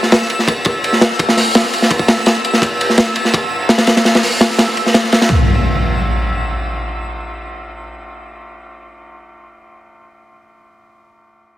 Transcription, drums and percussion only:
0.03 snare
0.12 snare, ride
0.21 snare
0.30 ride
0.39 snare
0.48 kick, ride
0.65 kick, ride
0.84 ride
0.93 snare
1.01 snare, ride
1.11 snare
1.19 kick, ride
1.29 snare
1.37 snare, open hi-hat
1.55 snare, ride
1.64 snare
1.73 ride
1.82 snare
1.91 kick, ride
1.99 kick
2.08 snare, ride
2.17 snare
2.26 snare, ride
2.35 ride
2.44 ride
2.53 snare
2.62 kick, ride
2.81 ride
2.90 snare
2.98 snare, ride
3.06 snare
3.16 ride
3.25 snare
3.34 kick, ride
3.69 snare, ride
3.78 snare, ride
3.87 snare, ride
3.97 snare, ride
4.05 snare, ride
4.15 snare, ride
4.23 snare, open hi-hat
4.41 snare, ride
4.50 snare
4.58 snare, ride
4.67 snare
4.77 ride
4.86 snare
4.94 snare, ride
5.04 snare
5.12 snare, ride
5.22 snare, ride
5.29 kick

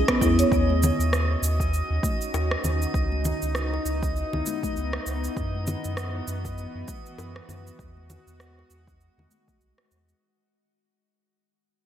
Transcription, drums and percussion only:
0.08 kick, cross-stick, closed hi-hat, high conga
0.21 kick, high bongo, cabasa
0.39 closed hi-hat, cabasa
0.52 kick, cabasa
0.70 high conga
0.83 low conga, cabasa
1.00 cabasa
1.13 cross-stick, cabasa
1.43 cabasa
1.60 kick, cabasa
1.74 cabasa
2.03 kick, high conga, cabasa
2.21 cabasa
2.34 high bongo, cabasa
2.51 cross-stick
2.64 low conga, cabasa
2.82 cabasa
2.94 kick, cabasa
3.12 high conga
3.25 low conga, cabasa
3.42 cabasa
3.55 cross-stick, cabasa
3.74 high bongo
3.86 cabasa
4.03 kick, cabasa
4.16 cabasa
4.33 low conga
4.46 high conga, cabasa
4.63 kick, high conga, cabasa
4.77 cabasa
4.93 cross-stick, high conga
5.07 cabasa
5.24 cabasa
5.37 kick, cabasa
5.55 high conga
5.67 low conga, cabasa
5.84 cabasa
5.97 cross-stick, cabasa
6.28 cabasa
6.45 kick, cabasa
6.58 cabasa
6.88 kick, high conga, cabasa
7.06 cabasa
7.18 high bongo, cabasa
7.36 cross-stick
7.49 low conga, cabasa
7.67 cabasa
7.79 kick, cabasa
7.97 high conga
8.10 low conga, cabasa
8.28 cabasa
8.40 cross-stick, cabasa
8.59 high bongo
8.70 cabasa
8.87 kick, cabasa
9.01 cabasa
9.18 high conga, low conga
9.31 high conga, cabasa
9.48 kick, high conga, cabasa
9.61 cabasa
9.78 cross-stick, high conga
9.91 cabasa
10.09 cabasa

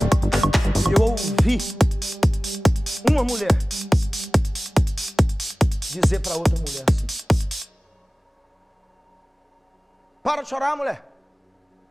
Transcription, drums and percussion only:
0.01 closed hi-hat
0.12 kick, closed hi-hat, high woodblock
0.22 closed hi-hat
0.33 clap, open hi-hat
0.43 closed hi-hat, high woodblock
0.54 kick, clap, open hi-hat
0.65 closed hi-hat
0.75 open hi-hat
0.86 closed hi-hat, high woodblock
0.96 kick, closed hi-hat
1.07 closed hi-hat
1.17 open hi-hat
1.28 closed hi-hat
1.38 kick, closed hi-hat
1.49 closed hi-hat
1.60 open hi-hat
1.70 closed hi-hat
1.81 kick, closed hi-hat
1.91 closed hi-hat
2.02 open hi-hat
2.12 closed hi-hat
2.23 kick, closed hi-hat
2.33 closed hi-hat
2.44 open hi-hat
2.55 closed hi-hat
2.65 kick, closed hi-hat
2.76 closed hi-hat
2.86 open hi-hat
2.97 closed hi-hat
3.07 kick, closed hi-hat
3.18 closed hi-hat
3.29 open hi-hat
3.39 closed hi-hat
3.50 kick, closed hi-hat
3.60 closed hi-hat
3.71 open hi-hat
3.81 closed hi-hat
3.92 kick, open hi-hat
4.03 closed hi-hat
4.13 open hi-hat
4.24 closed hi-hat
4.34 kick, closed hi-hat
4.45 closed hi-hat
4.55 open hi-hat
4.66 closed hi-hat
4.76 kick, closed hi-hat
4.87 closed hi-hat
4.98 open hi-hat
5.08 closed hi-hat
5.19 kick, closed hi-hat
5.29 closed hi-hat
5.40 open hi-hat
5.50 closed hi-hat
5.61 kick, closed hi-hat
5.72 closed hi-hat
5.82 open hi-hat
5.93 closed hi-hat
6.03 kick, closed hi-hat
6.14 closed hi-hat
6.24 open hi-hat
6.35 closed hi-hat
6.45 kick, closed hi-hat
6.56 closed hi-hat
6.67 open hi-hat
6.77 closed hi-hat
6.88 kick, closed hi-hat
6.98 closed hi-hat
7.09 open hi-hat
7.19 closed hi-hat
7.30 kick, open hi-hat
7.41 closed hi-hat
7.51 open hi-hat
7.62 closed hi-hat

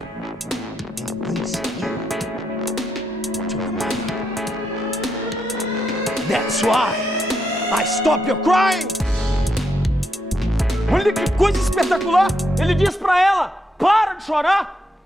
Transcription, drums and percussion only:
0.41 closed hi-hat
0.51 snare, closed hi-hat
0.79 kick
0.97 closed hi-hat
1.08 closed hi-hat
1.36 snare
1.54 kick, closed hi-hat
1.64 snare, closed hi-hat
2.11 closed hi-hat
2.21 kick, closed hi-hat
2.67 closed hi-hat
2.77 snare, closed hi-hat
2.96 snare
3.24 closed hi-hat
3.34 closed hi-hat
3.81 closed hi-hat
3.91 snare, closed hi-hat
4.09 kick
4.37 closed hi-hat
4.47 kick, closed hi-hat
4.93 closed hi-hat
5.04 snare, closed hi-hat
5.32 kick
5.50 closed hi-hat
5.60 closed hi-hat
5.88 snare
6.06 kick, closed hi-hat
6.17 snare, closed hi-hat
6.63 closed hi-hat
6.74 kick, closed hi-hat
7.20 closed hi-hat
7.30 snare, closed hi-hat
7.77 closed hi-hat
8.72 closed hi-hat
8.81 closed hi-hat
8.90 closed hi-hat
8.95 closed hi-hat
9.00 kick, closed hi-hat, crash
9.47 closed hi-hat
9.57 snare, closed hi-hat
9.85 kick
10.03 closed hi-hat
10.13 closed hi-hat
10.31 closed hi-hat
10.42 snare
10.59 kick, closed hi-hat
10.70 snare, closed hi-hat
11.16 closed hi-hat
11.26 kick, closed hi-hat
11.55 snare
11.73 closed hi-hat
11.83 snare, closed hi-hat
12.01 snare
12.29 closed hi-hat
12.39 closed hi-hat
12.57 closed hi-hat
12.86 closed hi-hat

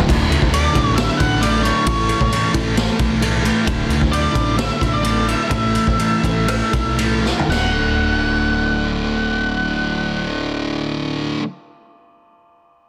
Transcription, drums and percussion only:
0.09 kick, crash
0.32 ride
0.42 kick
0.54 ride
0.75 kick, ride
0.98 snare, ride
1.20 kick, ride
1.43 ride
1.65 ride
1.87 kick, ride
2.09 ride
2.21 kick
2.32 ride
2.54 kick, ride
2.77 snare, ride
2.99 kick, ride
3.22 ride
3.45 ride
3.67 kick, ride
3.90 ride
4.01 kick
4.13 ride
4.35 kick, ride
4.59 snare, ride
4.81 kick, ride
5.05 ride
5.29 ride
5.51 kick, ride
5.75 ride
5.87 kick
5.99 ride
6.24 kick, ride
6.48 cross-stick, ride
6.73 kick, ride
6.99 ride
7.25 snare
7.39 floor tom
7.52 snare, crash

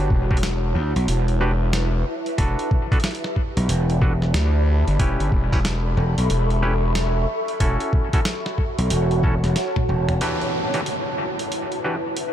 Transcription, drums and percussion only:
0.10 kick
0.31 kick
0.37 closed hi-hat
0.43 snare, closed hi-hat
0.96 closed hi-hat
1.08 closed hi-hat
1.28 closed hi-hat
1.73 snare, closed hi-hat
2.26 closed hi-hat
2.38 kick, closed hi-hat
2.59 closed hi-hat
2.71 kick
2.92 kick, closed hi-hat
3.00 snare, closed hi-hat
3.04 closed hi-hat
3.11 closed hi-hat
3.15 closed hi-hat
3.24 snare
3.36 kick
3.57 closed hi-hat
3.69 closed hi-hat
3.90 closed hi-hat
4.02 kick
4.22 snare
4.34 snare, closed hi-hat
4.88 closed hi-hat
5.00 kick, closed hi-hat
5.20 closed hi-hat
5.32 kick
5.52 kick, closed hi-hat
5.65 snare, closed hi-hat
6.18 closed hi-hat
6.30 closed hi-hat
6.50 closed hi-hat
6.95 snare, closed hi-hat
7.48 closed hi-hat
7.60 kick, closed hi-hat
7.80 closed hi-hat
7.93 kick
8.13 kick, closed hi-hat
8.25 snare, closed hi-hat
8.46 snare
8.58 kick
8.79 closed hi-hat
8.90 closed hi-hat
9.11 closed hi-hat
9.23 kick
9.44 snare, closed hi-hat
9.56 snare, closed hi-hat
9.76 kick, high tom
10.09 closed hi-hat, mid tom
10.21 closed hi-hat
10.41 closed hi-hat
10.74 closed hi-hat
10.86 closed hi-hat
11.39 closed hi-hat
11.52 closed hi-hat
11.72 closed hi-hat
12.17 closed hi-hat

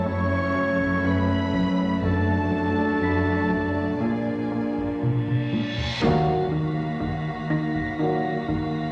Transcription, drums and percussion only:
0.80 taiko
1.53 taiko
2.02 taiko
3.51 taiko
4.78 taiko
5.03 taiko mid
5.28 taiko mid
5.53 taiko high
5.78 taiko low
6.03 taiko
7.01 taiko
7.75 taiko
8.49 taiko

